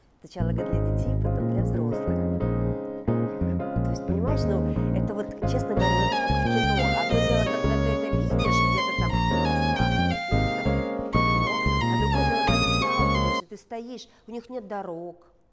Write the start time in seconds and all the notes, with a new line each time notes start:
0.40 A#1
0.58 C#3 G#3 C4 D#4
0.73 G#1
1.06 G#1
1.24 C#3 G#3 C4 F4
1.40 A#2
1.58 A#1
1.74 A#2
1.91 C#3 G#3 C4 D#4, muted fingered electric bass stroke
2.07 F2
2.40 A#1 C#3 G#3 C4 D#4
3.07 A#2 C#3 G#3 C4 D#4
3.41 F2
3.59 C#3 G#3 C4 F4
3.76 A#1
4.09 F2
4.26 G#1 C#3 G#3 C4 D#4
4.42 D#2
4.75 A#1 C#3 G#3 C4 D#4
5.28 muted fingered electric bass stroke
5.42 G#1 C#3 G#3 C4 F4
5.62 muted fingered electric bass stroke
5.76 A#1 G#3 A#3 C4 C#4
5.81 A#5
6.12 G#5
6.30 C#2
6.38 G#5
6.45 A#2 G5
6.63 C#2
6.77 C3 G#3 A#3 C4 F5
7.10 A#1 C3 G#3 A#3 C4 D#5
7.29 A#1
7.45 C3 G#3 A#3 D#4 C#5
7.64 C#2 C#3 G#3 A#3 C#4
8.13 A#1
8.30 A#1 G#3 A#3 C4 C#4
8.39 D#6
8.45 A#1 C#6
8.78 C6
8.98 A#1
9.12 A#1 A#5
9.30 D#2 G#3 A#3 C4 C#4
9.44 G#5
9.76 A#1 G5
9.98 F2
10.11 F5, muted fingered electric bass stroke
10.31 G#1 C3 G#3 A#3 D#4
10.65 C#2 G#3 A#3 C4 C#4
10.99 muted fingered electric bass stroke
11.14 A#1 C3 G#3 A#3 D#4 C#6
11.47 C6
11.66 C#2
11.81 A#2 A#5
12.00 C#2
12.13 C3 G#3 A#3 C#4 G#5
12.47 A#1 C3 G#3 A#3 C#4 D#6
12.66 A#1
12.81 C3 G#3 A#3 C4 C#6
12.99 C#2 G#3 A#3 C4 C#4
13.14 C6